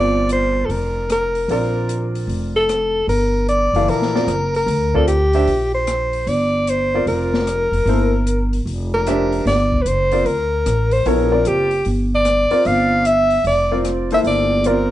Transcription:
Already playing: upright bass G1, grand piano C4 F4 A#4 D5, alto saxophone D5
0.29 alto saxophone C5, closed hi-hat
0.66 upright bass F1, alto saxophone A4
0.70 alto saxophone A#4, open hi-hat
1.10 alto saxophone A#4, cross-stick, closed hi-hat
1.35 open hi-hat
1.48 upright bass A#1, grand piano C4 F4 A#4 D5, alto saxophone A#4, open hi-hat
1.89 closed hi-hat
2.15 open hi-hat
2.27 upright bass F1, open hi-hat
2.56 alto saxophone A4
2.69 cross-stick, closed hi-hat
3.07 upright bass G1, alto saxophone A#4, open hi-hat
3.49 alto saxophone D5, closed hi-hat
3.73 upright bass F#1, grand piano E3 A4 D5 F5, open hi-hat
3.88 upright bass A#1, alto saxophone A#4, open hi-hat
4.02 snare
4.15 grand piano C4 F4 A#4 D5, snare
4.27 upright bass F#1, cross-stick, closed hi-hat
4.54 alto saxophone A#4, open hi-hat
4.66 upright bass D2, open hi-hat
4.94 grand piano C4 F4 A#4 D5, alto saxophone A4, kick
5.08 alto saxophone G4, closed hi-hat
5.33 grand piano D4 G4 C5 E5, open hi-hat
5.47 upright bass A#1, open hi-hat
5.74 alto saxophone C5
5.87 cross-stick, closed hi-hat
6.13 open hi-hat
6.27 upright bass G1, alto saxophone D5, open hi-hat
6.67 alto saxophone C5, closed hi-hat
6.94 grand piano C4 F4 A#4 D5
7.06 upright bass F1, alto saxophone A#4, open hi-hat
7.34 snare
7.47 cross-stick, closed hi-hat
7.72 upright bass F1, open hi-hat
7.86 upright bass G1, grand piano A#3 E4 A4 C5, open hi-hat
8.27 closed hi-hat
8.53 open hi-hat
8.65 upright bass F1, open hi-hat
8.94 alto saxophone A#4
9.07 grand piano D4 G4 C5 E5, cross-stick, closed hi-hat
9.32 open hi-hat
9.45 upright bass G1, alto saxophone D5, snare, open hi-hat
9.72 kick
9.82 upright bass F#1, alto saxophone B4, closed hi-hat
9.87 alto saxophone C5
10.11 grand piano C4 F4 A#4 D5, open hi-hat
10.25 upright bass D2, alto saxophone A#4, open hi-hat
10.66 upright bass A1, cross-stick, closed hi-hat
10.91 alto saxophone C5, open hi-hat
11.06 upright bass A#1, grand piano B3 E4 A4 C#5, alto saxophone A#4, open hi-hat
11.32 grand piano C4 F4 A#4 D5
11.45 upright bass F#1, alto saxophone G4, closed hi-hat
11.71 open hi-hat
11.85 upright bass G1, open hi-hat
12.15 alto saxophone D5
12.25 cross-stick, closed hi-hat
12.51 grand piano C4 F4 A#4 D5, muted upright bass stroke, open hi-hat
12.65 upright bass G1, alto saxophone F5, open hi-hat
13.05 alto saxophone E5, closed hi-hat
13.30 open hi-hat
13.44 upright bass F1, alto saxophone D5, open hi-hat
13.72 grand piano C4 F4 A#4 D5
13.85 cross-stick, closed hi-hat
14.11 grand piano A#3 E4 A4 C5, alto saxophone E5, open hi-hat
14.24 upright bass G1, alto saxophone D5, open hi-hat
14.64 grand piano C4 F4 A#4 D5, alto saxophone A#4, closed hi-hat

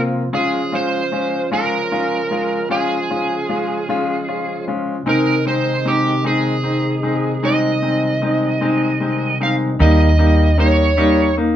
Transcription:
Already playing: tonewheel organ C3 F3 A#3 F4, grand piano A#3 C4 F4
0.33 tonewheel organ C#3 G#3 F4, grand piano G#3 C#4 F4, electric slide guitar G#4
0.72 grand piano G#3 C#4 F4, electric slide guitar C5
1.12 grand piano G#3 C#4 F4
1.52 grand piano G#3 C#4 F4, electric slide guitar A#4
1.92 grand piano G#3 C#4 F4
2.31 grand piano G#3 C#4 F4
2.70 grand piano G#3 C#4 F4, electric slide guitar G#4
3.10 grand piano G#3 C#4 F4
3.49 grand piano G#3 C#4 F4
3.89 grand piano G#3 C#4 F4
4.28 grand piano C#4 F4
4.68 grand piano G#3 C#4 F4
5.06 tonewheel organ C3 D#3 D#4, grand piano G#3 C4 D#4, electric slide guitar A#4
5.46 grand piano G#3 C4 D#4, electric slide guitar C5
5.85 grand piano G#3 C4 D#4, electric slide guitar G4
6.24 grand piano G#3 C4 D#4, electric slide guitar G#4
6.63 grand piano C4 D#4
7.03 grand piano G#3 C4 D#4
7.43 tonewheel organ G3, grand piano G#3 C4 D#4, electric slide guitar D#5
7.82 grand piano G#3 C4 D#4
8.22 grand piano G#3 C4 D#4
8.61 grand piano G#3 C4 D#4
9.00 grand piano G#3 C4 D#4
9.40 grand piano G#3 C4 D#4, electric slide guitar F5
9.79 fingered electric bass D#2, grand piano G3 A#3 D#4, electric slide guitar D#5
10.19 grand piano G3 A#3 D#4
10.58 grand piano G3 A#3 D#4, electric slide guitar C#5
10.97 grand piano G3 A#3 D#4
11.37 grand piano A#3 D#4

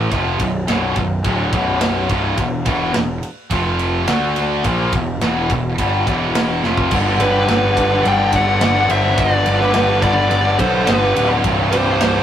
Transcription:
Already playing: distorted electric guitar A2 E3 A3
0.12 picked electric bass F1, distorted electric guitar F2 C3 F3, kick, ride
0.40 picked electric bass B0, distorted electric guitar B1 F#2, kick, ride
0.67 picked electric bass B0, distorted electric guitar B1 F#2 B2, snare, ride
0.96 picked electric bass B0, distorted electric guitar B1 F#2, kick, ride
1.24 picked electric bass D1, distorted electric guitar D2 A2 D3, kick, ride
1.53 picked electric bass B0, distorted electric guitar B1 F#2 B2, kick, ride
1.81 snare, ride
2.09 picked electric bass C1, distorted electric guitar C2 G2 C3, kick, ride
2.38 picked electric bass E1, distorted electric guitar E2 B2, kick, ride
2.65 picked electric bass E1, distorted electric guitar E2 B2 E3, kick, ride
2.94 picked electric bass E1, distorted electric guitar E2 B2, snare, ride
3.23 ride
3.51 picked electric bass F1, distorted electric guitar F2 C3 F3, kick, ride
3.79 ride
4.07 picked electric bass D2, distorted electric guitar D3 A3 D4, snare, ride
4.36 snare, ride
4.64 picked electric bass A#1, distorted electric guitar A#2 F3 A#3, kick, ride
4.92 picked electric bass E1, distorted electric guitar E2 B2, kick, ride
5.21 picked electric bass E1, distorted electric guitar E2 B2 E3, snare, ride
5.50 picked electric bass E1, distorted electric guitar E2 B2, kick, ride
5.78 picked electric bass G1, distorted electric guitar G2 D3 G3, kick, ride
6.07 picked electric bass E1, distorted electric guitar E2 B2 E3, kick, ride
6.35 snare, ride
6.64 picked electric bass F1, distorted electric guitar F2 C3 F3, snare
6.77 kick
6.91 picked electric bass G1, distorted electric guitar G2 D3, kick, crash
7.01 distorted electric guitar G2 D3
7.08 distorted electric guitar G2 D3
7.15 distorted electric guitar G2 D3
7.19 picked electric bass G1, lead electric guitar G4 B4, ride
7.24 distorted electric guitar G2 D3
7.31 distorted electric guitar G2 D3
7.39 distorted electric guitar G2 D3
7.46 picked electric bass G1, distorted electric guitar G2 D3, snare, ride
7.55 distorted electric guitar G2 D3
7.62 distorted electric guitar G2 D3
7.70 distorted electric guitar G2 D3
7.77 picked electric bass G1, distorted electric guitar G2 D3, kick, ride
7.86 distorted electric guitar G2 D3
7.93 distorted electric guitar G2 D3
8.02 picked electric bass G1, distorted electric guitar G2 D3, lead electric guitar D5, ride
8.08 distorted electric guitar G2 D3, lead electric guitar G5
8.16 distorted electric guitar G2 D3
8.23 distorted electric guitar G2 D3
8.32 distorted electric guitar G2 D3, lead electric guitar D5, kick, ride
8.36 distorted electric guitar G2, lead electric guitar F#5
8.41 distorted electric guitar D3
8.47 distorted electric guitar G2 D3
8.55 distorted electric guitar G2 D3
8.61 picked electric bass G1, distorted electric guitar G2 D3, lead electric guitar D5 F#5, snare, ride
8.70 distorted electric guitar G2 D3
8.78 distorted electric guitar G2 D3
8.86 picked electric bass G1, distorted electric guitar G2 D3, ride
8.90 distorted electric guitar G2, lead electric guitar C5 E5
8.95 distorted electric guitar D3
9.01 distorted electric guitar G2 D3
9.10 distorted electric guitar G2 D3
9.18 picked electric bass G1, distorted electric guitar G2 D3, lead electric guitar B4 D5, kick, ride
9.27 distorted electric guitar G2 D3
9.34 distorted electric guitar G2 D3
9.42 distorted electric guitar G2 D3, ride
9.46 picked electric bass G1, distorted electric guitar G2
9.51 distorted electric guitar D3
9.57 distorted electric guitar G2 D3, lead electric guitar G4 B4, snare
9.66 distorted electric guitar G2 D3
9.73 picked electric bass G1, distorted electric guitar G2 D3, snare, ride
9.80 distorted electric guitar G2 D3
9.88 distorted electric guitar G2 D3
9.96 distorted electric guitar G2 D3
10.02 distorted electric guitar G2 D3, lead electric guitar B4 D5, kick, ride
10.12 distorted electric guitar G2 D3
10.20 distorted electric guitar G2 D3
10.28 picked electric bass G1, distorted electric guitar G2 D3, ride
10.35 distorted electric guitar G2 D3
10.42 distorted electric guitar G2 D3
10.51 distorted electric guitar G2 D3
10.58 picked electric bass B1, distorted electric guitar G2 D3, lead electric guitar A4 C5, kick, ride
10.66 distorted electric guitar G2 D3
10.74 distorted electric guitar G2 D3
10.82 distorted electric guitar G2 D3
10.87 picked electric bass G1, distorted electric guitar G2 D3, lead electric guitar G4 B4, snare, ride
10.98 distorted electric guitar G2 D3
11.05 distorted electric guitar G2 D3
11.13 picked electric bass D1, distorted electric guitar G2 D3, ride
11.21 distorted electric guitar G2 D3
11.29 distorted electric guitar G2 D3
11.36 distorted electric guitar G2 D3
11.44 picked electric bass C1, distorted electric guitar C2 G2, kick, ride
11.53 distorted electric guitar C2 G2
11.60 distorted electric guitar C2 G2
11.68 distorted electric guitar C2 G2, lead electric guitar G4
11.72 picked electric bass C1, distorted electric guitar G2, lead electric guitar C5, ride
11.76 distorted electric guitar C2
11.84 distorted electric guitar C2 G2
11.92 distorted electric guitar C2 G2
12.00 picked electric bass C1, distorted electric guitar C2 G2, snare, ride
12.07 distorted electric guitar C2 G2
12.14 distorted electric guitar C2 G2

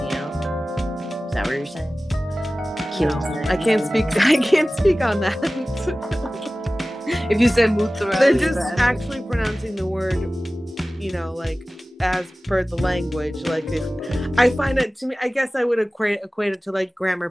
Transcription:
Already playing: tine electric piano F3 A#3 C4 C5, trombone section G#3 C4 F4
0.00 tine electric piano D5
0.10 finger snap, snare, closed hi-hat, shaker
0.13 finger snap, muted fingered electric bass stroke
0.32 fingered electric bass D#2, shaker
0.40 tine electric piano D5, closed hi-hat
0.45 tine electric piano C5
0.68 shaker
0.77 tine electric piano F3 A#3 C4, kick, closed hi-hat, shaker
0.97 snare, shaker
1.10 tine electric piano D5, closed hi-hat, shaker
1.31 kick, shaker
1.44 finger snap, snare, closed hi-hat, shaker
1.65 shaker
1.76 fingered electric bass D#1, closed hi-hat, shaker
1.98 shaker
2.10 fingered electric bass F#1, trombone section G#3 A#3 D#4, tine electric piano D#5, kick, closed hi-hat, shaker
2.31 shaker
2.37 tine electric piano E5
2.43 closed hi-hat, shaker
2.59 tine electric piano F#5
2.64 shaker
2.77 finger snap, snare, closed hi-hat, shaker
2.80 tine electric piano F#5, finger snap, muted fingered electric bass stroke
2.99 fingered electric bass C#2, tine electric piano G#5, shaker
3.10 tine electric piano E3 G#3, closed hi-hat
3.14 tine electric piano A#3 D#4
3.25 tine electric piano F#5
3.34 shaker
3.44 tine electric piano E5, kick, closed hi-hat, shaker
3.65 snare, shaker
3.69 tine electric piano F#5
3.78 closed hi-hat, shaker
3.91 tine electric piano E5
3.98 kick, shaker
4.12 tine electric piano D#5, finger snap, snare, closed hi-hat, shaker
4.33 tine electric piano C#5, shaker
4.44 closed hi-hat, shaker
4.58 tine electric piano D#5
4.68 shaker
4.77 fingered electric bass F2, tine electric piano G3 A3 E4 D5, trombone section A3 C4 E4, kick, closed hi-hat, shaker
5.00 shaker
5.12 tine electric piano C5, closed hi-hat, shaker
5.33 shaker
5.45 finger snap, snare, closed hi-hat, shaker
5.47 finger snap, muted fingered electric bass stroke
5.66 fingered electric bass C2, shaker
5.77 tine electric piano A4, closed hi-hat
6.02 shaker
6.11 kick, closed hi-hat, shaker
6.32 snare, shaker
6.46 closed hi-hat, shaker
6.66 kick, shaker
6.79 finger snap, snare, closed hi-hat, shaker
7.01 shaker
7.11 fingered electric bass E2, tine electric piano F5, closed hi-hat, shaker
7.34 shaker
7.45 fingered electric bass F2, tine electric piano F5, kick, closed hi-hat, shaker
7.66 shaker
7.79 tine electric piano D5, snare, closed hi-hat, shaker
8.00 shaker
8.12 tine electric piano C5, finger snap, muted fingered electric bass stroke, snare, closed hi-hat, shaker
8.14 finger snap
8.33 fingered electric bass C2, shaker
8.43 tine electric piano G3 A3 E4, closed hi-hat
8.67 shaker
8.77 fingered electric bass A1, kick, closed hi-hat, shaker
8.97 snare, shaker
9.10 muted fingered electric bass stroke, closed hi-hat, shaker
9.31 fingered electric bass E2, kick, shaker
9.45 fingered electric bass C2, finger snap, snare, closed hi-hat, shaker
9.47 finger snap
9.66 shaker
9.77 fingered electric bass E2, closed hi-hat, shaker
10.01 shaker
10.11 fingered electric bass F2, tine electric piano C4 E4 F4, kick, closed hi-hat, shaker
10.15 tine electric piano G4 A4
10.33 shaker
10.45 closed hi-hat, shaker
10.67 shaker
10.77 fingered electric bass E2, finger snap, snare, closed hi-hat, shaker
11.01 shaker
11.09 fingered electric bass E2, closed hi-hat, shaker
11.36 shaker
11.45 kick, closed hi-hat, shaker
11.66 snare, shaker
11.79 closed hi-hat, shaker
12.00 kick, shaker
12.13 finger snap, snare, closed hi-hat, shaker
12.34 shaker
12.44 fingered electric bass A#1, closed hi-hat
12.68 shaker
12.77 fingered electric bass C2, tine electric piano C3 C4 D4, kick, closed hi-hat, shaker
12.81 tine electric piano D#4 A#4
13.00 shaker
13.12 closed hi-hat, shaker
13.33 tine electric piano C4 A4, shaker
13.45 tine electric piano D4 A#4, finger snap, muted fingered electric bass stroke, snare, closed hi-hat, shaker
13.67 fingered electric bass G1, tine electric piano D#4 C5, shaker
13.77 tine electric piano F4 D5, closed hi-hat, shaker
14.00 tine electric piano G4 D#5, shaker
14.09 fingered electric bass F1, tine electric piano F3 C4 D4 D#4, kick
14.13 tine electric piano G4 A4, closed hi-hat, shaker
14.34 snare, shaker
14.46 closed hi-hat, shaker
14.66 kick, shaker
14.80 finger snap, snare, closed hi-hat, shaker

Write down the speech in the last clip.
You know, is that what you're saying? No, I can't speak. I can't speak on that. If you said mozzarella, They're just the enemy. actually pronouncing the word, you know, like as per the language. Like if I find it to me, I guess I would equate equate it to like grammar